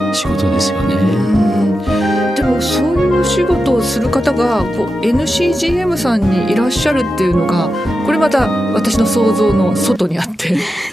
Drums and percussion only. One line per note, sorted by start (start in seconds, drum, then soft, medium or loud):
0.11 snare medium
0.25 concert bass drum medium
0.25 snare medium
0.53 snare medium
0.66 snare medium
0.80 concert bass drum medium
1.06 snare medium
1.33 concert bass drum medium
1.33 snare medium
1.47 snare medium
1.60 snare medium
1.87 concert bass drum medium
1.87 snare medium
1.87 crash soft
2.14 snare medium
2.27 snare medium
2.41 concert bass drum medium
2.41 snare medium
2.68 snare medium
2.82 snare medium
2.95 concert bass drum medium
3.23 snare medium
3.50 concert bass drum medium
3.50 snare medium
3.64 snare medium
3.77 snare medium
4.04 concert bass drum medium
4.04 snare medium
4.04 crash soft
4.32 snare medium
4.45 snare medium
4.59 concert bass drum medium
4.59 snare medium
4.86 snare medium
5.00 snare medium
5.13 concert bass drum medium
5.13 snare medium
5.68 concert bass drum medium
5.68 snare medium
6.22 concert bass drum medium
6.22 snare medium
6.22 crash medium
6.49 snare soft
6.63 snare medium
6.76 concert bass drum medium
6.76 snare medium
7.03 snare medium
7.17 snare medium
7.31 concert bass drum medium
7.58 snare medium
7.85 concert bass drum medium
7.85 snare medium
7.99 snare medium
8.12 snare medium
8.39 concert bass drum medium
8.39 snare medium
8.39 crash soft
8.66 snare soft
8.80 snare medium
8.94 concert bass drum medium
8.94 snare medium
9.21 snare medium
9.35 snare medium
9.48 concert bass drum medium
9.75 snare medium